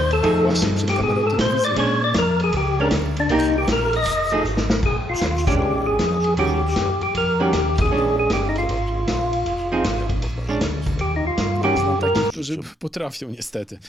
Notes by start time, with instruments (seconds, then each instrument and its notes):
Already playing: tonewheel organ D#2 C5
0.11 tonewheel organ A4, ride
0.23 tonewheel organ F2, hollow-body jazz guitar F3 A3 D#4 G#4, kick, ride
0.49 snare
0.62 tonewheel organ G2, kick, snare, hi-hat pedal, ride
0.75 snare
0.87 tonewheel organ G4, snare, ride
1.00 tonewheel organ G#2 G#4, kick
1.27 tonewheel organ A4
1.38 tonewheel organ A2 C5, kick, snare, hi-hat pedal, ride
1.64 tonewheel organ D5, ride
1.76 tonewheel organ A#2 C#5, hollow-body jazz guitar G#3 C#4 D4, kick, ride
2.04 tonewheel organ D5
2.14 tonewheel organ F2, kick, snare, hi-hat pedal, ride
2.18 tonewheel organ A#4
2.40 ride
2.44 tonewheel organ G#4
2.52 tonewheel organ C#2, kick, ride
2.57 tonewheel organ G4
2.80 hollow-body jazz guitar G#3 C#4 D4, tonewheel organ A#4
2.91 tonewheel organ D2, kick, snare, hi-hat pedal, ride
3.17 tonewheel organ D4, ride
3.29 tonewheel organ C2, hollow-body jazz guitar A#3 D#4 G4, kick, ride
3.34 tonewheel organ D#4
3.58 tonewheel organ G4
3.67 tonewheel organ A#1, kick, snare, hi-hat pedal, ride
3.72 tonewheel organ A#4
3.93 tonewheel organ D#5, ride
4.06 tonewheel organ F1, kick, ride
4.32 hollow-body jazz guitar F3 A3 D#4 G#4
4.44 tonewheel organ G#1, hi-hat pedal
4.57 snare
4.70 snare
4.83 tonewheel organ A#1 G#4, kick, crash
5.09 tonewheel organ A#1 F4
5.21 tonewheel organ D#2, kick, snare, hi-hat pedal, ride
5.47 hollow-body jazz guitar G#3 C#4 D4, tonewheel organ G4, kick, ride
5.59 tonewheel organ C#2
5.73 tonewheel organ A#1
5.86 tonewheel organ G#1 G#4
5.99 tonewheel organ F2, kick, snare, hi-hat pedal, ride
6.24 ride
6.37 tonewheel organ D#2 G4, hollow-body jazz guitar D#3 G3 C#4 F#4, kick, ride
6.76 tonewheel organ F#2, kick, snare, hi-hat pedal, ride
7.01 tonewheel organ F#2 G4, ride
7.15 tonewheel organ F2 A#4, kick, ride
7.40 hollow-body jazz guitar D#3 G3 C#4 F#4, tonewheel organ G4
7.53 tonewheel organ D#2, kick, snare, hi-hat pedal, ride
7.78 tonewheel organ G#4, kick, ride
7.91 tonewheel organ A#1, hollow-body jazz guitar G#3 C#4 D4
8.19 tonewheel organ G#4
8.30 tonewheel organ G1 G4, kick, snare, hi-hat pedal, ride
8.49 tonewheel organ D#4
8.55 tonewheel organ F4, ride
8.69 tonewheel organ G#1, kick, ride
9.07 tonewheel organ A#1, kick, snare, hi-hat pedal, ride
9.33 ride
9.45 tonewheel organ F1, kick, ride
9.72 hollow-body jazz guitar F3 C4 D#4 G#4
9.84 tonewheel organ G#1, kick, snare, hi-hat pedal, ride
10.09 kick, ride
10.22 tonewheel organ A#1, kick, ride
10.49 hollow-body jazz guitar G#3 C#4 D4
10.61 tonewheel organ D2, kick, snare, hi-hat pedal, ride
10.86 kick, ride
10.99 tonewheel organ D#2 G4, kick, ride
11.16 tonewheel organ D#4
11.24 tonewheel organ D#2 F4
11.37 tonewheel organ G2, kick, snare, hi-hat pedal, ride
11.63 hollow-body jazz guitar D#3 G3 C#4 F#4, tonewheel organ G4, ride
11.76 tonewheel organ F#2, kick, ride
12.03 tonewheel organ A#4
12.14 tonewheel organ G#2, kick, snare, hi-hat pedal, ride